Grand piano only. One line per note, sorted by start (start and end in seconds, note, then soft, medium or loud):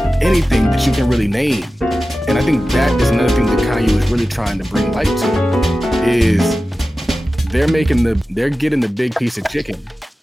0.06 0.22 E5 medium
0.25 0.31 C5 medium
0.51 0.90 A3 medium
0.51 0.90 C4 medium
0.51 0.90 D4 medium
0.51 0.91 G4 medium
0.65 0.91 F5 medium
0.96 1.12 D5 medium
1.81 1.97 A#3 medium
1.81 1.97 C4 medium
1.81 1.97 F4 medium
1.81 1.97 F#4 medium
1.81 2.09 F5 medium
2.14 2.24 D5 medium
2.28 2.67 C#3 medium
2.28 2.66 G#3 medium
2.28 2.67 C4 medium
2.28 2.67 D#4 medium
2.28 2.67 G#4 medium
2.73 2.88 C4 medium
2.73 2.89 F4 medium
2.73 2.88 G#4 medium
2.73 2.88 C5 medium
2.90 3.00 B3 medium
2.90 3.00 B4 medium
3.02 3.17 C#4 medium
3.02 3.17 F4 medium
3.02 3.17 G#4 medium
3.02 3.17 C#5 medium
3.19 3.26 C4 medium
3.19 3.26 F4 medium
3.19 3.45 G#4 medium
3.19 3.45 C5 medium
3.27 3.57 G#3 medium
3.27 3.57 C4 medium
3.27 3.56 D#4 medium
3.27 3.57 F4 medium
3.48 3.56 B3 medium
3.48 3.56 F#4 medium
3.48 3.75 G#4 medium
3.48 3.74 B4 medium
3.57 4.01 A#3 medium
3.57 4.01 B3 medium
3.57 4.01 D#4 medium
3.57 4.01 F#4 medium
4.74 4.90 A3 medium
4.74 4.90 B3 medium
4.74 4.91 E4 medium
4.74 4.91 G#4 medium
5.06 5.21 B3 medium
5.06 5.23 F#4 medium
5.06 5.21 G#4 medium
5.06 5.22 B4 medium
5.22 5.32 A3 medium
5.22 5.32 B3 medium
5.22 5.32 E4 medium
5.22 5.34 F#4 medium
5.22 5.33 G#4 medium
5.22 5.34 A4 medium
5.36 5.52 C#4 medium
5.36 5.52 G#4 medium
5.36 5.52 A4 medium
5.36 5.52 C#5 medium
5.53 5.80 B3 medium
5.53 5.79 F#4 medium
5.53 5.79 G#4 medium
5.53 5.79 B4 medium
5.83 5.90 A3 medium
5.83 5.91 E4 medium
5.83 5.91 F#4 medium
5.83 6.09 A4 medium
5.92 6.08 A3 medium
5.92 6.08 C4 medium
5.92 6.08 E4 medium
5.92 6.08 F#4 medium
6.39 6.49 A3 medium
6.39 6.50 C4 medium
6.39 6.50 E4 medium
6.39 6.50 G#4 medium